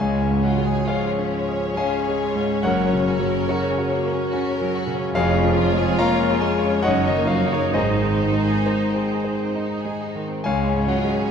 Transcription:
Already playing: cello section C#2
0.00 double bass section C#2, grand piano C#2 C#5 F5 G#5, violin section G#3 C#5, french horn section G#3, viola section C#4
0.21 violin section C#4
0.30 grand piano G#2
0.43 french horn section F#3, violin section F4, grand piano F#5
0.58 grand piano G#3
0.64 violin section G#4
0.86 french horn section F3, violin section F4, grand piano G#4 C#5 F5
1.10 violin section C#4
1.19 grand piano C#4
1.32 violin section G#3
1.48 grand piano G#4
1.55 violin section C#4
1.76 french horn section G#3, grand piano C#4 C#5 F5 G#5, violin section F4
2.01 violin section G#4
2.08 grand piano G#3
2.22 violin section F4
2.35 grand piano G#2
2.44 violin section C#4
2.62 double bass section F#1, cello section F#2, grand piano F#2 A#4 C#5 F#5, french horn section F#3, violin section A#3
2.86 violin section C#4
2.93 grand piano C#3
3.08 violin section F#4
3.20 grand piano F#3
3.26 violin section A#4
3.48 french horn section C#3, violin section F#4, grand piano F#4 A#4 C#5
3.70 violin section C#4
3.78 grand piano F#4
3.91 violin section A#3
4.05 grand piano A#4
4.13 violin section C#4
4.31 grand piano C#4, violin section F#4
4.52 violin section A#4
4.62 grand piano F#3
4.74 violin section F#4
4.87 grand piano C#3
4.93 violin section C#4
5.14 double bass section F1, cello section F2, grand piano F2 G#4 C#5 F5, french horn section F3, violin section G#3 C#5, viola section F4
5.34 violin section C#4
5.44 grand piano F3
5.54 violin section F4
5.73 grand piano G#3, violin section G#4
5.97 french horn section A#3, violin section F4, grand piano C#5 F5 A#5
6.20 violin section C#4
6.30 grand piano G#4
6.41 violin section G#3, french horn section G#3, grand piano G#5
6.59 violin section C#4, grand piano C#5
6.83 double bass section F#1, cello section F#2, french horn section F#3, violin section C#4, viola section D#4, grand piano C#5 D#5 F#5
6.88 grand piano F#2
7.04 french horn section D#3, violin section D#4, grand piano D#5
7.16 grand piano A#3
7.27 french horn section F3, violin section F#4, grand piano F5
7.46 french horn section C#3, grand piano D#4 C#5
7.51 violin section A#4, grand piano C#5
7.70 double bass section G#1, cello section G#2, grand piano G#2 D#5, french horn section D#3, violin section G#3 C5
7.74 grand piano G#4 C5
7.96 violin section C4
8.03 grand piano D#3
8.19 violin section D#4
8.32 grand piano G#3
8.42 violin section G#4
8.66 violin section D#4, grand piano C5
8.90 violin section C4
8.95 grand piano G#4
9.14 violin section G#3
9.24 grand piano C5
9.37 violin section C4
9.55 grand piano D#4, violin section D#4
9.81 violin section G#4
9.85 grand piano G#3
10.04 violin section D#4
10.15 grand piano D#3
10.26 violin section C4
10.44 grand piano C#2 C#5 F5 G#5, double bass section C#2, cello section C#3, french horn section G#3, violin section G#3 C#5, viola section C#4
10.68 violin section C#4
10.74 grand piano G#2
10.88 french horn section F#3, violin section F4, grand piano F#5
11.04 grand piano G#3
11.11 violin section G#4

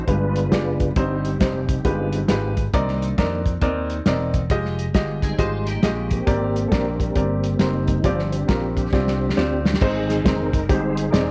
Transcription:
0.07 slap bass G1, grand piano G2 G#3 F4 G4 B4, tonewheel organ G#3 B3 D4 F4 B4, kick, closed hi-hat
0.36 closed hi-hat
0.51 slap bass F#1, grand piano G#3 F4 G4 D5, tonewheel organ D4 F4 B4, snare, closed hi-hat
0.80 kick, closed hi-hat
0.96 slap bass G1, grand piano G2 G3 C4 D#4 C5, tonewheel organ G3 C4 D#4 G4, kick, closed hi-hat
1.25 closed hi-hat
1.40 slap bass F1, grand piano G3 C4 D#4 C5, kick, snare, closed hi-hat
1.69 kick, closed hi-hat
1.85 slap bass G1, grand piano G2 G#3 F4 G4 B4, tonewheel organ G#3 B3 F4, kick, closed hi-hat
2.13 closed hi-hat
2.28 slap bass G#1, grand piano G#3 F4 G4 B4, snare, closed hi-hat
2.57 kick, closed hi-hat
2.72 slap bass C2, grand piano C3 C4 D#4 A#4 D5, tonewheel organ D#3 A#3 D4, kick, closed hi-hat
2.88 snare
3.02 closed hi-hat
3.18 slap bass F2, grand piano C4 D#4 A#4 D5, kick, snare, closed hi-hat
3.46 kick, closed hi-hat
3.61 slap bass D#2, grand piano C4 D#4 A#4 D5, kick, closed hi-hat
3.90 closed hi-hat
4.06 slap bass E1, grand piano C4 D#4 A#4 D5, snare, closed hi-hat
4.34 kick, closed hi-hat
4.50 slap bass F1, grand piano G#3 F4 G4 D#5, kick, closed hi-hat
4.65 snare
4.79 closed hi-hat
4.94 slap bass G1, grand piano G#3 F4 G4 D#5, kick, snare, closed hi-hat
5.22 tonewheel organ G3 G#3 D#4, clean electric guitar C4 G#4, kick, closed hi-hat
5.39 slap bass G#1, grand piano G#3 F4 G4 D#5, clean electric guitar D#4 C5, kick, closed hi-hat
5.67 clean electric guitar A#3 G4, closed hi-hat
5.83 slap bass A#1, grand piano G#3 F4 G4 D#5, snare, closed hi-hat
6.11 tonewheel organ A#3 C4 G4, kick, closed hi-hat
6.27 slap bass G#1, grand piano G#2 C4 G4 A#4 D5, kick, closed hi-hat
6.56 closed hi-hat
6.68 grand piano C4 G4 D5, tonewheel organ A4
6.72 slap bass A#1, tonewheel organ D4 G4 A#4, grand piano A#4, kick, snare, closed hi-hat
7.00 tonewheel organ G3 A#3 C4 D4, kick, closed hi-hat
7.16 slap bass G1, tonewheel organ A#3 C4 G4, grand piano C4 G4 A#4 D5, kick, closed hi-hat
7.44 closed hi-hat
7.59 slap bass F#1, tonewheel organ G3 C4 D#4, grand piano C4 G4 A#4 C5, snare, closed hi-hat
7.88 kick, closed hi-hat
8.02 slap bass G1, grand piano G2 C4 F4 G4 D5, tonewheel organ F3 C4 D4 F4, kick, closed hi-hat
8.19 snare
8.32 tonewheel organ C4 D4 G4, closed hi-hat
8.48 slap bass A#1, grand piano C4 F4 G4 A#4, kick, snare, closed hi-hat
8.77 kick, closed hi-hat
8.93 slap bass C2, grand piano C4 F4 G4 D5, kick, snare
9.07 snare
9.29 snare
9.37 slap bass D2, grand piano C4 F4 G4 D5, snare
9.65 snare
9.74 tonewheel organ G4, snare
9.81 slap bass G#1, grand piano G#2 G#3 C4 D#4 C5, tonewheel organ D#3 G#3 C4 D#4 G#4, kick, crash
10.10 snare, closed hi-hat
10.25 slap bass F1, grand piano G#3 C4 D#4 C5, tonewheel organ D#4 A#4, kick, snare, closed hi-hat
10.53 kick, closed hi-hat
10.69 slap bass G1, grand piano G#3 C4 D#4 G4, tonewheel organ D#4 G#4 C5, kick, closed hi-hat
10.97 closed hi-hat
11.10 slap bass E1, grand piano G#3 C4 D#4 D5, tonewheel organ A#4, snare, closed hi-hat
11.15 tonewheel organ C4 D#4 G#4

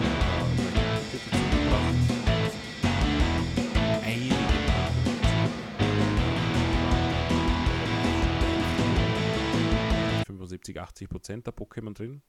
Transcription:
Already playing: overdriven electric guitar B3
0.01 picked electric bass C#2, overdriven electric guitar E2 B2 E3, snare
0.19 picked electric bass E1, overdriven electric guitar E2 B2 E3, kick, crash
0.38 picked electric bass E1, overdriven electric guitar E2 B2, crash
0.57 snare, crash
0.75 picked electric bass A1, overdriven electric guitar A2 E3 A3, kick, crash
0.96 crash
1.15 crash
1.32 picked electric bass F#1, overdriven electric guitar F#2 C#3 F#3, snare, crash
1.52 picked electric bass D2, overdriven electric guitar D3 A3 D4, kick, crash
1.69 picked electric bass E1, overdriven electric guitar E2 B2 E3, kick, crash
1.89 picked electric bass E1, overdriven electric guitar E2 B2, crash
2.08 snare, crash
2.27 picked electric bass A1, overdriven electric guitar A2 E3 A3, kick, crash
2.45 crash
2.64 crash
2.83 picked electric bass F#1, overdriven electric guitar F#2 C#3 F#3, snare, crash
3.01 picked electric bass D2, overdriven electric guitar D3 A3 D4, kick, crash
3.19 picked electric bass E1, overdriven electric guitar E2 B2 E3, kick, crash
3.38 picked electric bass E1, overdriven electric guitar E2 B2, crash
3.56 snare, crash
3.75 picked electric bass A1, overdriven electric guitar A2 E3 A3, kick, crash
3.94 crash
4.11 crash
4.30 picked electric bass F#1, overdriven electric guitar F#2 C#3 F#3, snare, crash
4.49 picked electric bass D2, overdriven electric guitar D3 A3 D4, kick, crash
4.67 picked electric bass E1, overdriven electric guitar E2 B2 E3, kick, crash
4.86 picked electric bass E1, overdriven electric guitar E2 B2, crash
5.05 snare, crash
5.23 picked electric bass A1, overdriven electric guitar A2 E3 A3, kick, crash
5.44 snare
5.80 picked electric bass G#1, overdriven electric guitar G#2 D#3 G#3, snare
6.00 snare
6.17 picked electric bass E1, overdriven electric guitar E2 B2 E3, kick, crash
6.36 picked electric bass A1, overdriven electric guitar E2 B2 E3, crash
6.54 picked electric bass E1, overdriven electric guitar E2 B2 E3, snare, crash
6.73 picked electric bass E1, overdriven electric guitar E2 B2 E3, kick, crash
6.91 picked electric bass E1, overdriven electric guitar E2 B2 E3, kick, crash
7.10 picked electric bass E1, overdriven electric guitar E2 B2 E3, crash
7.29 picked electric bass E1, overdriven electric guitar E2 B2 E3, snare, crash
7.47 picked electric bass E1, overdriven electric guitar E2 B2 E3, kick, crash
7.66 picked electric bass E1, overdriven electric guitar E2 B2 E3, kick, crash
7.85 picked electric bass A1, overdriven electric guitar E2 B2 E3, crash
8.03 picked electric bass E1, overdriven electric guitar E2 B2 E3, snare, crash
8.22 picked electric bass E1, overdriven electric guitar E2 B2 E3, kick, crash
8.41 picked electric bass E1, overdriven electric guitar E2 B2 E3, kick, crash
8.60 picked electric bass E1, overdriven electric guitar E2 B2 E3, crash
8.78 picked electric bass G#1, overdriven electric guitar E2 B2 E3, snare, crash
8.96 picked electric bass A1, overdriven electric guitar A2 E3 A3, kick, crash
9.15 picked electric bass A1, overdriven electric guitar A2 E3 A3, crash
9.33 picked electric bass C#2, overdriven electric guitar A2 E3 A3, crash
9.52 picked electric bass A1, overdriven electric guitar A2 E3 A3, snare, crash
9.71 picked electric bass A1, overdriven electric guitar A2 E3 A3, kick, crash
9.90 picked electric bass A1, overdriven electric guitar A2 E3 A3, kick, crash
10.09 picked electric bass A1, overdriven electric guitar A2 E3 A3, crash

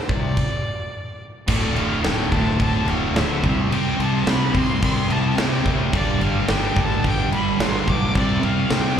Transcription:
Already playing: erhu C5
0.09 fingered electric bass C2, overdriven electric guitar C3, erhu D5, kick
0.37 kick, crash
1.48 fingered electric bass D1, overdriven electric guitar D2 A2 D3, erhu D5, kick, crash
1.76 fingered electric bass D1, overdriven electric guitar D2 A2 D3, erhu F5, crash
2.04 fingered electric bass D1, overdriven electric guitar D2 A2 D3, erhu G5, snare, crash
2.32 fingered electric bass D1, overdriven electric guitar D2 A2 D3, erhu A5, kick, crash
2.60 fingered electric bass D1, overdriven electric guitar D2 A2 D3, erhu A5, kick, crash
2.88 fingered electric bass D1, overdriven electric guitar D2 A2 D3, erhu F5, crash
3.16 fingered electric bass D1, overdriven electric guitar D2 A2 D3, erhu E5, snare, crash
3.44 fingered electric bass C2, overdriven electric guitar C3 G3 C4, kick, crash
3.71 fingered electric bass C2, overdriven electric guitar C3 G3 C4, erhu G5, crash
3.99 fingered electric bass C2, overdriven electric guitar C3 G3 C4, erhu A5, crash
4.27 fingered electric bass C2, overdriven electric guitar C3 G3 C4, erhu B5, snare, crash
4.55 fingered electric bass C2, overdriven electric guitar C3 G3 C4, erhu C6, kick, crash
4.82 fingered electric bass C2, overdriven electric guitar C3 G3 C4, erhu C6, kick, crash
5.09 fingered electric bass C2, overdriven electric guitar C3 G3 C4, erhu A5, crash
5.38 fingered electric bass C2, overdriven electric guitar C3 G3 C4, erhu G5, snare, crash
5.66 fingered electric bass C2, overdriven electric guitar C3 G3 C4, kick, crash
5.93 fingered electric bass G1, overdriven electric guitar G2 D3 G3, erhu D5, kick, crash
6.21 fingered electric bass G1, overdriven electric guitar G2 D3 G3, erhu F5, crash
6.48 fingered electric bass G1, overdriven electric guitar G2 D3 G3, erhu G5, snare, crash
6.76 fingered electric bass G1, overdriven electric guitar G2 D3 G3, erhu A5, kick, crash
7.04 fingered electric bass G1, overdriven electric guitar G2 D3 G3, erhu G5, kick, crash
7.31 fingered electric bass G1, overdriven electric guitar G2 D3 G3, erhu B5, crash
7.60 fingered electric bass G1, overdriven electric guitar G2 D3 G3, erhu C6, snare, crash
7.88 fingered electric bass B1, overdriven electric guitar G2 D3 G3, erhu D6, kick, crash
8.15 fingered electric bass C2, overdriven electric guitar C3 G3 C4, erhu D5, kick, crash
8.43 fingered electric bass C2, overdriven electric guitar C3 G3 C4, erhu F5, crash
8.70 fingered electric bass C2, overdriven electric guitar C3 G3 C4, erhu G5, snare, crash

